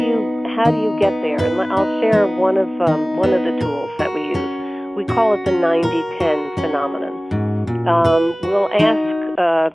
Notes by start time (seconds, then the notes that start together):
Already playing: G#3 B3 D#4 B4
0.65 D#3 D#4
1.02 B3
1.38 G#2 B4
1.77 D#4
2.12 G#3 B3
2.87 D#3 D#4
3.23 B3
3.61 A#2 A#4
3.99 F#4
4.34 F#3 C#4
5.08 A#2 F#4
5.46 C#4
5.83 A#2 A#4
6.20 F#4
6.57 F#3 C#4
7.31 G#2
7.67 A#2
8.04 B2 B4
8.43 F#4
8.79 F#3 D#4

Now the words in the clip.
you how do you get there? And I'll share one of um, one of the tools that we use. We call it the 90-10 phenomenon. Um, we'll ask uh,